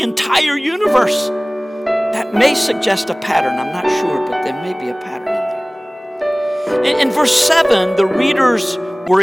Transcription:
0.00 0.85 A3 soft
0.00 0.86 D4 soft
0.00 0.88 F#4 soft
0.00 0.34 D5 medium
0.84 2.32 D2 medium
0.84 2.32 A3 soft
0.84 2.33 D4 soft
0.84 2.34 F#4 soft
0.84 1.88 D5 loud
1.86 2.37 E5 loud
2.34 3.80 C#2 medium
2.34 3.80 A3 medium
2.34 3.81 E4 medium
2.34 3.35 F#5 medium
2.38 3.82 G4 medium
3.33 3.84 G5 loud
3.83 6.66 D2 medium
3.83 6.67 F#3 medium
3.83 6.68 D4 medium
3.83 6.68 F#4 soft
3.83 4.34 A5 loud
4.32 5.28 F#5 medium
5.26 6.23 E5 medium
6.21 6.70 D5 loud
6.67 8.08 B1 medium
6.67 8.08 F#3 medium
6.67 8.09 D4 medium
6.67 8.09 F#4 soft
6.67 6.94 B4 medium
6.92 7.18 A4 medium
7.17 7.42 B4 medium
7.41 7.66 D5 medium
7.65 8.13 C#5 loud
8.11 9.08 A#1 medium
8.11 9.08 E3 medium
8.11 9.08 C#4 medium
8.11 9.07 D5 medium
8.15 9.08 F#4 medium

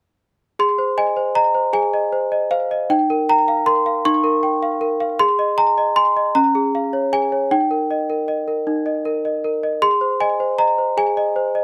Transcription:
0.59 1.72 G#4 medium
0.59 0.98 C6 medium
0.78 1.10 C5 soft
0.97 1.29 D#5 soft
0.97 1.37 G#5 medium
1.16 1.48 C5 soft
1.35 1.67 D#5 soft
1.35 1.75 A#5 medium
1.54 1.86 C5 soft
1.73 2.86 G#4 soft
1.73 2.51 G#5 medium
1.94 2.25 D#5 soft
2.12 2.44 C5 soft
2.32 2.63 D#5 soft
2.51 2.82 C5 soft
2.51 2.90 F5 medium
2.71 2.91 D#5 soft
2.90 4.04 D#4 medium
2.90 3.28 G5 medium
3.10 3.41 A#4 soft
3.29 3.60 G5 soft
3.29 3.68 A#5 medium
3.48 3.79 F5 soft
3.66 3.97 A#4 soft
3.66 4.05 C6 medium
3.86 4.17 F5 soft
4.05 5.17 D#4 medium
4.05 5.20 C#6 medium
4.24 4.55 A#4 soft
4.43 4.74 G5 soft
4.63 4.93 F5 soft
4.81 5.12 A#4 soft
5.00 5.20 F5 soft
5.20 6.32 G#4 medium
5.20 5.58 C6 loud
5.39 5.70 D#5 soft
5.58 5.89 G#5 soft
5.58 5.97 A#5 medium
5.78 6.09 D#5 soft
5.96 6.27 G#5 soft
5.96 6.35 C6 medium
6.17 6.36 D#5 soft
6.35 7.47 C#4 medium
6.35 7.12 A#5 medium
6.55 6.86 G#4 soft
6.75 7.05 F5 soft
6.93 7.24 C#5 soft
7.13 7.43 G#4 soft
7.13 7.51 G#5 medium
7.32 7.51 C#5 soft
7.51 8.66 D#4 medium
7.51 9.44 G5 medium
7.71 8.01 A#4 soft
7.91 8.21 D#5 soft
8.10 8.40 A#4 soft
8.28 8.59 D#5 soft
8.48 8.78 A#4 soft
8.67 9.79 D#4 soft
8.86 9.17 D#5 soft
9.05 9.36 A#4 soft
9.25 9.56 D#5 soft
9.44 9.75 A#4 soft
9.63 9.83 D#5 soft
9.82 10.96 G#4 soft
9.82 10.21 C6 medium
10.01 10.32 C5 soft
10.20 10.52 D#5 soft
10.20 10.59 G#5 medium
10.40 10.71 C5 soft
10.58 10.90 D#5 soft
10.58 10.98 A#5 medium
10.78 11.09 C5 soft
10.97 11.64 G#4 soft
10.97 11.64 G#5 medium
11.17 11.48 D#5 soft
11.36 11.64 C5 soft
11.55 11.64 D#5 soft

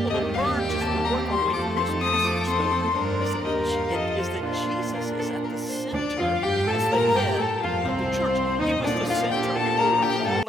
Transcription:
0.00 0.10 A#3 soft
0.00 0.11 G4 soft
0.10 1.50 D#2 medium
0.10 0.24 C3 medium
0.10 1.50 G4 medium
0.10 0.18 D#5 medium
0.23 0.36 D#3 soft
0.34 0.48 G3 soft
0.34 0.42 F5 medium
0.46 0.59 C4 soft
0.57 0.71 G3 soft
0.57 0.83 G5 medium
0.70 0.84 D#3 soft
0.81 0.96 C3 soft
0.81 1.04 A5 medium
0.95 1.08 D#3 soft
1.04 1.19 G3 soft
1.04 1.12 A#5 medium
1.18 1.31 C4 soft
1.30 1.43 G3 soft
1.30 1.52 C6 medium
1.41 1.53 D#3 soft
1.53 2.93 F2 soft
1.53 1.66 F3 soft
1.53 2.93 A4 medium
1.53 1.61 D6 medium
1.65 1.78 A3 soft
1.77 1.90 C4 soft
1.77 1.85 C6 medium
1.89 2.03 D#4 soft
2.00 2.15 C4 soft
2.00 2.27 D#6 medium
2.13 2.26 A3 soft
2.25 2.38 F3 soft
2.25 2.48 D6 medium
2.36 2.49 A3 soft
2.48 2.61 C4 soft
2.48 2.96 C6 medium
2.59 2.73 D#4 soft
2.71 2.85 C4 soft
2.83 2.95 A3 soft
2.95 3.41 G2 soft
2.95 3.46 D4 soft
2.95 3.40 A#4 soft
2.95 3.22 C5 medium
3.20 3.44 D5 soft
3.43 3.93 D#2 soft
3.43 3.93 G4 soft
3.43 3.94 A#4 soft
3.43 3.53 D#5 medium
3.68 3.96 F5 soft
3.93 4.43 F2 soft
3.93 4.44 F4 soft
3.93 4.43 A4 soft
3.93 4.18 D#5 soft
4.18 4.26 C5 soft
4.43 5.71 A#2 soft
4.43 4.92 D4 soft
4.43 4.93 F4 soft
4.43 4.95 C5 soft
4.93 5.72 D4 soft
4.93 5.02 F4 soft
4.93 5.44 A#4 soft
5.19 5.27 A4 soft
5.45 5.53 A#4 soft
5.69 5.93 C5 soft
5.93 6.01 D2 medium
5.93 6.17 D4 medium
5.93 6.02 D4 medium
5.93 6.20 D5 medium
6.18 6.42 F2 medium
6.18 6.26 F4 medium
6.18 6.45 F4 medium
6.18 6.45 F5 medium
6.42 6.68 G2 medium
6.42 6.67 G4 medium
6.42 6.68 G4 medium
6.42 6.71 G5 medium
6.66 6.92 A2 medium
6.66 6.93 A4 medium
6.66 6.76 A4 medium
6.66 6.93 A5 medium
6.91 7.15 A#2 medium
6.91 7.17 A#4 medium
6.91 7.15 A#4 medium
6.91 7.17 A#5 medium
7.15 7.24 G2 medium
7.15 7.40 G4 medium
7.15 7.24 G4 medium
7.15 7.42 G5 medium
7.38 7.47 A2 soft
7.38 7.62 A4 soft
7.38 7.49 A4 soft
7.38 7.64 A5 medium
7.63 7.89 F2 medium
7.63 7.87 F4 medium
7.63 7.72 F4 medium
7.63 7.90 F5 medium
7.87 8.61 C2 medium
7.87 8.59 C4 medium
7.87 8.61 C4 medium
7.87 8.62 C5 medium
8.59 8.84 D#2 medium
8.59 8.83 D#4 medium
8.59 8.69 D#4 medium
8.59 8.83 D#5 medium
8.84 10.29 A#2 medium
8.84 8.97 D3 soft
8.84 8.92 D4 medium
8.84 9.08 D5 medium
8.95 9.08 F3 soft
9.07 9.21 D3 soft
9.07 9.18 F4 medium
9.07 9.30 F5 medium
9.20 9.31 F3 soft
9.31 9.45 D3 soft
9.31 9.57 G4 medium
9.31 9.39 G5 medium
9.43 9.57 F3 soft
9.56 9.68 D3 soft
9.56 9.79 A4 medium
9.56 9.79 A5 medium
9.67 9.78 F3 soft
9.77 9.93 D3 soft
9.77 9.88 A#4 medium
9.77 10.04 A#5 medium
9.91 10.04 F3 soft
10.02 10.16 D3 soft
10.02 10.27 G4 medium
10.02 10.28 G5 medium
10.15 10.25 F3 soft
10.26 10.43 G2 medium
10.26 10.39 G3 medium
10.26 10.43 A4 medium
10.26 10.43 A5 medium
10.38 10.43 A#3 soft

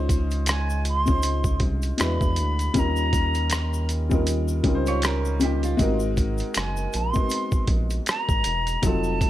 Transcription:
0.00 1.58 C#2 loud
0.00 0.93 G#3 loud
0.00 0.93 C#4 medium
0.00 0.94 D#4 medium
0.00 0.94 F4 medium
0.00 0.95 C5 loud
0.09 kick medium
0.09 closed hi-hat soft
0.09 shaker soft
0.31 closed hi-hat soft
0.31 shaker soft
0.46 0.84 G#5 medium
0.46 finger snap medium
0.46 cross-stick loud
0.46 closed hi-hat medium
0.46 shaker medium
0.70 shaker soft
0.85 1.59 C6 loud
0.85 closed hi-hat soft
0.85 shaker soft
1.06 1.96 G#3 medium
1.06 1.99 C#4 medium
1.06 2.00 D#4 medium
1.06 2.00 F4 medium
1.06 kick medium
1.06 shaker soft
1.10 2.01 C5 medium
1.22 closed hi-hat medium
1.22 shaker medium
1.44 kick medium
1.44 shaker soft
1.60 1.93 C2 medium
1.60 kick medium
1.60 closed hi-hat soft
1.82 closed hi-hat soft
1.82 shaker soft
1.97 2.18 E2 loud
1.97 2.68 G#3 medium
1.97 2.69 D4 medium
1.97 2.69 E4 medium
1.97 2.70 F#4 medium
1.97 finger snap medium
1.97 cross-stick loud
1.97 closed hi-hat medium
1.97 shaker soft
2.02 2.71 B4 medium
2.02 2.80 B5 medium
2.21 2.40 E2 medium
2.21 kick medium
2.21 shaker soft
2.36 2.69 D2 loud
2.36 closed hi-hat medium
2.36 shaker soft
2.59 closed hi-hat soft
2.59 shaker soft
2.74 4.61 D#2 loud
2.74 3.96 G3 medium
2.74 3.97 C#4 medium
2.74 3.98 D#4 medium
2.74 3.98 F4 medium
2.74 kick loud
2.74 closed hi-hat medium
2.74 shaker soft
2.79 3.99 A#4 loud
2.79 3.91 A#5 loud
2.96 shaker soft
3.13 kick medium
3.13 closed hi-hat soft
3.13 shaker soft
3.35 closed hi-hat soft
3.35 shaker soft
3.50 finger snap medium
3.50 cross-stick loud
3.50 closed hi-hat medium
3.50 shaker medium
3.74 shaker soft
3.89 closed hi-hat soft
3.89 shaker soft
4.09 4.60 G3 medium
4.09 4.60 C#4 medium
4.09 4.61 D#4 medium
4.09 4.62 F4 medium
4.09 kick medium
4.09 shaker soft
4.14 4.62 A#4 medium
4.27 closed hi-hat medium
4.27 shaker medium
4.48 shaker soft
4.63 5.75 C#2 medium
4.63 5.34 G3 medium
4.63 5.35 C#4 medium
4.63 5.36 D#4 medium
4.63 5.36 F4 medium
4.63 kick medium
4.63 closed hi-hat medium
4.68 4.74 A#4 medium
4.75 5.40 C5 medium
4.86 5.03 F4 medium
4.86 5.03 C#5 medium
4.86 closed hi-hat soft
4.86 shaker soft
5.02 5.40 C#4 medium
5.02 5.40 A#4 medium
5.02 finger snap medium
5.02 cross-stick loud
5.02 closed hi-hat medium
5.02 shaker medium
5.25 shaker soft
5.39 5.75 G3 medium
5.39 5.63 A#3 medium
5.39 5.76 C#4 medium
5.39 5.77 D#4 medium
5.39 5.77 F4 medium
5.39 5.62 G4 medium
5.39 closed hi-hat medium
5.39 shaker soft
5.45 5.78 G4 medium
5.63 6.00 F4 medium
5.63 closed hi-hat soft
5.63 shaker soft
5.77 6.42 G#1 loud
5.77 7.00 G#3 loud
5.77 7.01 C4 loud
5.77 7.01 D#4 medium
5.77 7.02 F#4 loud
5.77 kick loud
5.77 closed hi-hat medium
5.77 shaker soft
5.82 7.02 A#4 loud
6.00 shaker soft
6.17 kick medium
6.17 closed hi-hat soft
6.17 shaker soft
6.38 closed hi-hat soft
6.38 shaker soft
6.54 6.87 F#1 medium
6.54 6.98 G#5 medium
6.54 finger snap medium
6.54 cross-stick loud
6.54 closed hi-hat medium
6.54 shaker medium
6.77 shaker soft
6.93 7.12 A#1 medium
6.93 7.71 C6 loud
6.93 closed hi-hat soft
6.93 shaker soft
7.13 8.50 G#3 medium
7.13 7.20 B3 soft
7.13 8.51 D#4 medium
7.13 8.52 F#4 medium
7.13 kick medium
7.13 shaker soft
7.18 8.54 C4 medium
7.18 8.52 A#4 medium
7.30 closed hi-hat medium
7.30 shaker medium
7.52 kick medium
7.52 shaker soft
7.67 8.00 A#1 medium
7.67 kick medium
7.67 closed hi-hat soft
7.90 closed hi-hat soft
7.90 shaker soft
8.06 8.87 A#5 loud
8.06 finger snap medium
8.06 cross-stick medium
8.06 closed hi-hat medium
8.06 shaker medium
8.29 8.42 G#1 medium
8.29 kick medium
8.29 shaker soft
8.44 8.77 E1 medium
8.44 closed hi-hat medium
8.44 shaker soft
8.67 closed hi-hat soft
8.67 shaker soft
8.82 9.29 F1 loud
8.82 9.29 F#3 medium
8.82 9.29 C4 medium
8.82 9.29 D#4 medium
8.82 9.29 F4 medium
8.82 9.29 A5 loud
8.82 kick loud
8.82 closed hi-hat medium
8.82 shaker soft
8.87 9.29 A4 medium
9.04 shaker soft
9.21 kick medium
9.21 closed hi-hat soft
9.21 shaker soft

